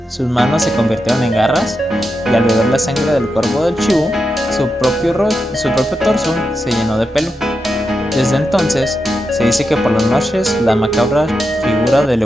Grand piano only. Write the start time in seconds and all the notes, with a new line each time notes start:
0.38 G#2 G#3 B3 D#4 G#4
0.73 G#2 G#3 B3 D#4 G#4
1.08 G#2 G#3 B3 D#4 G#4
1.55 G#2 G#3 B3 D#4 G#4
1.90 G#2 G#3 B3 D#4 G#4
2.25 G#2 G#3 B3 D#4 G#4
2.60 G#2 G#3 B3 D#4 G#4
2.96 G#2 G#3 B3 D#4 G#4
3.42 G#2 G#3 B3 D#4 G#4
3.78 G#2 G#3 B3 D#4 G#4
4.13 G#3 B3 E4 G#4
4.48 G#3 B3 E4 G#4
4.83 G#3 B3 E4 G#4
5.30 G#3 B3 E4 G#4
5.65 G#3 B3 E4 G#4
6.00 G#3 B3 E4 G#4
6.35 G#3 B3 E4 G#4
6.70 G#3 B3 E4 G#4
7.41 G#3 B3 E4 B4
7.64 G#2 G#3 B3 E4 B4
7.88 G#2 G#3 B3 D#4 G#4
8.23 G#2 G#3 B3 D#4 G#4
8.58 G#2 G#3 B3 D#4 G#4
9.05 G#2 G#3 B3 D#4 G#4
9.40 G#2 G#3 B3 D#4 G#4
9.75 G#2 G#3 B3 D#4 G#4
10.10 G#2 G#3 B3 D#4 G#4
10.45 G#2 G#3 B3 D#4 G#4
10.92 G#2 G#3 B3 D#4 G#4
11.27 G#2 G#3 B3 D#4 G#4
11.63 D#3 G#3 A#3 D#4 G#4
11.98 D#3 G#3 A#3 D#4 G#4